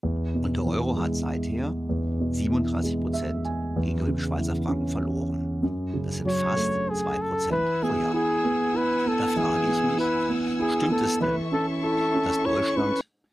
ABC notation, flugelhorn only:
X:1
M:6/8
L:1/8
Q:3/8=64
K:E
V:1 name="Flugelhorn"
z6 | z6 | z6 | z2 c2 G A |
B G G2 B A | G2 B z G A | B A A2 c B |]